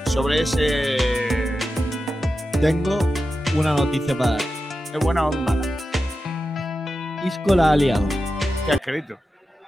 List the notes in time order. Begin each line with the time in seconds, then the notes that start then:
Already playing: C4 D4 G4
0.06 A1 A2 B3 C4 A4, kick, closed hi-hat, shaker
0.22 shaker
0.37 C4, closed hi-hat
0.53 G1 B3 C4 A4, kick, shaker
0.68 D4, closed hi-hat, shaker
0.84 E4, shaker
0.99 A1 B4, snare, clap, closed hi-hat
1.15 shaker
1.30 A1 B3 C4 A4, kick, closed hi-hat, shaker
1.45 shaker
1.61 E4, snare, clap, closed hi-hat, shaker
1.76 B3 C4 A4, kick, shaker
1.92 B4, closed hi-hat, shaker
2.08 high timbale, shaker
2.23 E4, kick, closed hi-hat
2.38 shaker
2.54 D2 D3 D4 F4 A4, kick, closed hi-hat, shaker
2.70 shaker
2.85 D4, closed hi-hat
3.00 D2 D4 F4 A4, kick, shaker
3.15 F4, snare, closed hi-hat, shaker
3.31 shaker
3.46 F2 A4, snare, clap, closed hi-hat
3.62 shaker
3.77 D4 F4 A4, kick, closed hi-hat, shaker
3.93 shaker
4.08 F4, closed hi-hat, shaker
4.24 D4 F4 A4, kick, shaker
4.39 A4, snare, clap, closed hi-hat, shaker
4.55 shaker
4.70 F4, closed hi-hat
4.86 shaker
5.01 C2 C4 E4 G4, kick, closed hi-hat, shaker
5.17 shaker
5.32 C4, closed hi-hat, high timbale
5.47 B1 C4 E4 G4, kick, shaker
5.63 D4, closed hi-hat, shaker
5.79 E4, shaker
5.94 C2 C5, snare, clap, closed hi-hat, high timbale
6.10 shaker
6.25 E3
6.56 E4
6.87 B4
7.18 E4
7.48 G1 G2 C4 D4 G4 D5 C6, kick, closed hi-hat, shaker
7.64 shaker
7.79 D4, closed hi-hat, shaker
7.95 G1 C4 D4 G4, kick, shaker
8.10 G4, snare, closed hi-hat, shaker
8.26 shaker
8.41 C2 D4, snare, clap, closed hi-hat
8.57 shaker
8.72 C4 D4 G4, kick, closed hi-hat, shaker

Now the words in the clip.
Sobre ese. Tengo una noticia para darte. ¿Es buena o es mala? Isco la ha liado. ¿Qué has escrito?